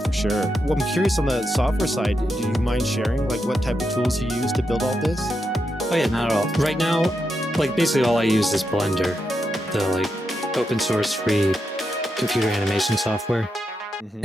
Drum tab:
HH |xxoxxxoxxxoxxxox|xxoxxxoxxxoxxxox|xxoxxxoxxxoxxxox|xxoxxxoxxxoxxxox|
SD |----------------|----------------|----------------|o---o---o---o---|
BD |o---o---o---o---|o---o---o---o---|o---o---o---o---|o---o---o---o---|

HH |xxoxxxoxxxoxxxox|xxoxxxoxxxoxxxox|xxoxxxox--------|
SD |o---o---o---o---|o-o-o-o-o-o-o-o-|oooooooo--------|
BD |o---o---o---o---|o---o---o---o---|o---o-----------|